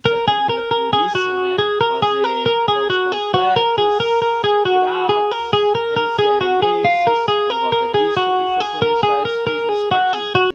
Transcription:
X:1
M:4/4
L:1/8
Q:1/4=137
K:Gb
V:1 name="Clean electric guitar"
B A B B A G2 A | B A B B A G A G | B A B B A G2 A | B A B B A G A F |
B A B B A G2 A | B A B B A G A G |]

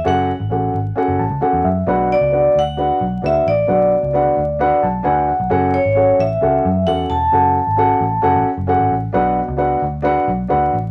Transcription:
X:1
M:4/4
L:1/16
Q:1/4=132
K:Bdor
V:1 name="Vibraphone"
f12 z4 | z2 d4 f6 e2 d2- | d8- d2 z6 | z2 c4 e6 f2 a2- |
a8- a2 z6 | z16 |]
V:2 name="Upright piano"
[CFAf]2 z2 [CFAf]2 z2 [CFAf]2 a2 [CFAf]2 e2 | [DFBf]2 z2 [DFBf]2 z2 [DFBf]2 z2 [DFBf]2 z2 | [DFBf]2 z2 [DFBf]2 z2 [DFBf]2 a2 [DFBfg]2 f2 | [CFAf]2 z2 [CFAf]2 z2 [CFAf]2 z2 [CFAf]2 z2 |
[CFAf]2 z2 [CFAf]2 z2 [CFAf]2 z2 [CFAf]2 z2 | [DFBf]2 z2 [DFBf]2 z2 [DFBf]2 z2 [DFBf]2 z2 |]
V:3 name="Upright piano" clef=bass
z16 | B,,6 z8 z2 | B,,6 z8 z2 | z16 |
z16 | B,,6 z8 z2 |]
V:4 name="Picked electric bass" clef=bass
F,,,3 G,,, A,,,2 G,,,2 z F,,, A,,, C,, z E,, F,,2 | B,,,3 C,,3 D,,4 B,,,2 D,,2 A,,,2 | B,,,3 C,,3 D,,4 B,,,2 D,,3 B,,, | F,,,3 G,,,3 A,,,2 C,,2 F,,2 E,,2 E,,,2 |
F,,,3 G,,,3 A,,,2 F,,, A,,, z F,,,2 G,,, A,,,2 | B,,,3 C,,3 D,,4 B,,,2 D,,2 A,,,2 |]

